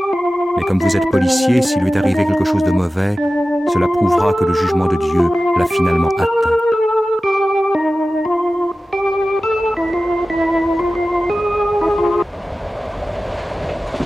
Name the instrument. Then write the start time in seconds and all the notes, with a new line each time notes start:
tonewheel organ
Already playing: G4
0.13 F4
0.62 G4
0.80 E4
1.13 C4
1.65 D4
2.04 C4
2.15 D#4
3.18 D4
3.67 F4
4.18 A4
4.68 G4
5.20 F4
5.35 F4
5.71 G4
6.22 A#4
6.72 A4
7.23 G4
7.74 D#4
8.25 F4
8.93 G4
9.43 A4
9.77 E4
9.93 F4
10.30 E4
10.79 F4
10.95 F4
11.30 G#4
11.81 E4
11.98 F4